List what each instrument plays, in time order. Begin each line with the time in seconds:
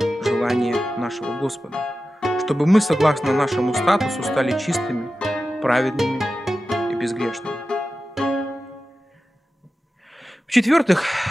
0.01 oud A#4
0.24 oud G#4, cavaquinho C5 D#5 G#5 A#5
0.50 oud F#4
0.73 oud F4, cavaquinho G#4 C#5 F5 G#5
1.22 cavaquinho G#4 C#5 F5 G#5
1.72 cavaquinho G#4 C#5 F5 G#5
2.22 cavaquinho F#4 A4 C#5 F#5, oud F#4
2.73 cavaquinho F#4 A4 C#5 F#5
2.93 oud C5
3.00 oud A4
3.23 cavaquinho F#4 A4 C#5 F#5, oud G#4
3.52 oud F#4
3.74 oud F4, cavaquinho F#4 A#4 D#5 F5
4.00 oud C4
4.22 oud C#4, cavaquinho F#4 A#4 D#5 F5
4.51 oud D#4
4.70 cavaquinho F#4 A#4 D#5 F5
4.75 oud F4
5.21 oud D#4, cavaquinho C5 D#5 G#5 A#5
5.71 cavaquinho C5 D#5 G#5 A#5
5.99 oud A#4
6.20 oud G#4, cavaquinho C5 D#5 G#5 A#5
6.47 oud F#4
6.69 oud F4, cavaquinho G#4 C#5 F5 G#5
7.19 cavaquinho G#4 C#5 F5 G#5
7.45 cavaquinho G#4 C#5 F5 G#5
7.69 cavaquinho G#4 C#5 F5 G#5
8.17 oud C#4, cavaquinho G#4 C#5 F5 G#5